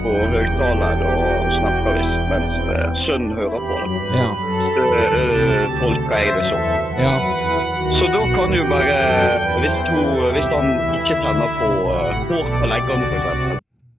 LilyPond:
<<
  \new Staff \with { instrumentName = "Pipe organ" } { \time 4/4 \key e \minor \tempo 4 = 71 << { g''2.~ g''8 r8 | b''2 a''4 e''4 | fis''2 g''2 | e''2 fis''8 d''4. | } \\ { e'16 fis'16 g'16 a'16 g'16 fis'16 g'16 fis'16 e'8 d'16 c'16 b16 c'16 d'16 e'16 | g'8 b'8 a'4 g'16 fis'16 g'16 a'16 c''8 a'8 | b'4 fis'4 g'8 a'8 b'16 c''16 b'16 a'16 | g'8 e'4. fis'16 g'16 a'16 g'16 fis'4 | } >> }
  \new Staff \with { instrumentName = "Pipe organ" } { \clef bass \time 4/4 \key e \minor <e,, e,>2.~ <e,, e,>8 r8 | <e, e>16 <fis, fis>16 <g, g>8 <fis, fis>8 <e, e>16 <d, d>16 <c, c>8 <d, d>8 <e, e>16 <fis, fis>16 <e, e>8 | <dis, dis>16 <fis, fis>16 <e, e>8 <dis, dis>8 <b,, b,>16 <dis, dis>16 <e, e>8 <fis, fis>8 <e, e>4 | <c, c>16 <d, d>16 <e, e>8 <d, d>8 <c, c>16 <b,, b,>16 <a,, a,>8 <b,, b,>8 <c, c>16 <d, d>16 <c, c>8 | }
>>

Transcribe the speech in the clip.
på høyttaler og snakker visst, mens sønnen hører på. da. Ja. Så, øh, tolker jeg det som. Ja. Så da kan jo bare Hvis, hun, hvis han ikke tenner på eh, hår på leggene, f.eks.,